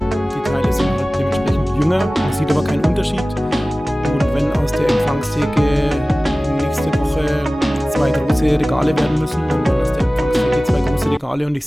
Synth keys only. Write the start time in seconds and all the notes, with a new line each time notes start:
Already playing: F#3 G#3 A3 C#4 F#4
0.64 F#3 G#3 A3 C#4 F#4
1.31 F#3 G#3 A3 C#4 F#4
2.50 F#3 G#3 A3 C#4 F#4
2.84 D#3 G#3 B3 D#4 G#4
3.36 D#3 G#3 B3 D#4 F#4
4.05 D#3 G#3 B3 D#4 B4
5.56 D#3 G#3 C#4 D#4 G#4
6.09 D#3 G#3 C#4 D#4 F#4
6.77 D#3 G#3 C#4 D#4 G#4
7.95 D#3 G#3 C#4 D#4 B4
8.29 D#3 F#3 B3 D#4 F#4
8.82 D#3 F#3 B3 D#4 F#4
9.50 D#3 F#3 B3 D#4 A4
10.68 F#3 A3 C#4 F#4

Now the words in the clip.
Die Teile sind halt dementsprechend jünger, man sieht aber keinen Unterschied. Und wenn aus der Empfangstheke nächste Woche zwei große Regale werden müssen, dann werden aus der Empfangstheke zwei große Regale und ich